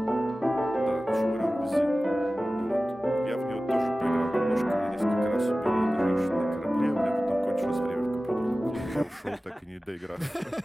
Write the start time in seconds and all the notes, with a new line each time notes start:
0.08 B2 A4
0.41 C3 E4 G4
0.58 A4
0.74 B2 G4 C5
1.07 A2 A4 C#5
1.24 F4
1.39 G2 E4 E5
1.56 C#4
1.72 F2 D4 D5
1.87 C5
2.04 G2 E4 B4
2.38 A2 F4 A4
2.70 B2 G4 D5
3.03 C3 A4 C5
3.36 G4
3.52 F4
3.69 B2 G4 E5
4.01 E2
4.33 D2 F#4 B4
4.51 E2
4.67 G2 D5
5.00 G#2 E4 E5
5.16 C5
5.32 B2 B4
5.49 G#4
5.65 A2 F#4 A4
5.83 G2
5.99 F#2 B4
6.30 E2 E4 C5
6.64 A2 D4 D5
6.80 C4
6.96 G2 B3 E5
7.29 D5
7.46 C5
7.62 E2 G4 B4
7.95 B2
8.28 A2 F#4 A4
8.45 B2
8.61 C3 E4
8.95 D3 D4 B4